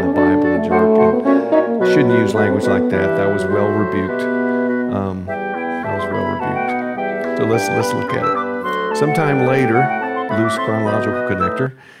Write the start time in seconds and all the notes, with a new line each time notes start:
0.02 C#4
0.14 D3 D4 F#4 A4 D5
0.42 F#4 A4 D5
0.57 A3
0.70 A2 A3 F#4 C5 F#5
0.98 F#4 C5 F#5
1.13 B3
1.25 A#2 C#4 F#4 C#5 E5
1.52 D#4 F#4 C#5 E5
1.67 A#3
1.80 B2 F#3 F#4 B4 D#5
2.08 F#4 B4 D#5
2.22 G3
2.34 A2 A3 F#4 B4 D#5
2.48 C4
2.63 B3 F#4 B4 D#5
2.92 G2 E3 G4 B4 E5
3.35 F#3
3.49 A2 G3 F#4 C5 E5
3.77 F#3
3.93 A3
4.08 B2 B3 G4 B4 E5
4.69 F#4 B4 D#5
5.27 E2 G3 G4 E5 G5
5.55 B3 E4 G5
5.84 E2 G3 G4 E5 A5
5.98 C6
6.11 B3 E4 B5
6.39 B2 A3 F#4 F#5 A5
6.54 G5
6.68 B3 D#4 F#5
6.81 D#5
6.95 E2 G3 G4 E5 G5
7.24 B3 E4 G4
7.51 G2 D4 G4 B4 G5
7.79 B3 B4 B5
8.07 G2 D4 G4 C6
8.22 E6
8.35 B3 B4 D6
8.63 D2 F#3 F#4 A4 C6
8.91 A3 A4 A5
9.06 F#5
9.19 G2 G3 D4 G5
9.46 B3 G4
9.73 A2 A3 F#4 F#5
9.88 G5
10.01 C4 A4 A5
10.16 C6
10.29 A2 A3 F#4 E5 B5
10.43 D6
10.57 C4 A4 C6
10.84 B2 F#3 D#4 D#5 B5
11.11 B3 F#4 D#6
11.39 A2 A3 D#4 B4 E6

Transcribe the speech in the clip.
the Bible a jerk and shouldn't use language like that. That was well rebuked. Um, I was well rebuked. So let's, let's look at it. Sometime later, loose chronological connector,